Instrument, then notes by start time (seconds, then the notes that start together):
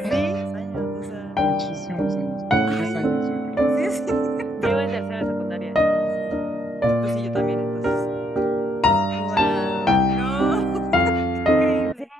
upright piano
Already playing: G3 D4 A#4 C5
0.11 G2 D5
0.74 G3 D4 A#4
1.37 G3 D4 A#4 G5
1.99 G3 D4 A#4
2.51 A2 F#5
3.03 C4 D4 A4
3.57 C4 D4 A4 D5
4.09 C4 D4 A4
4.63 G2 A#4
5.21 A#3 D4 A#4
5.76 A#3 D4 A#4 D#5
6.31 A#3 D4 A#4
6.82 A#2 D5
7.35 A#3 D4 G4
7.84 A#3 D4 G4 A#4
8.35 A#3 D4 G4
8.84 G2 A#5
9.37 A#3 D4 G4 A5
9.87 C2 G5
10.39 C4 D#4 G4
10.93 F2 F5
11.46 C4 D#4 A4 D#5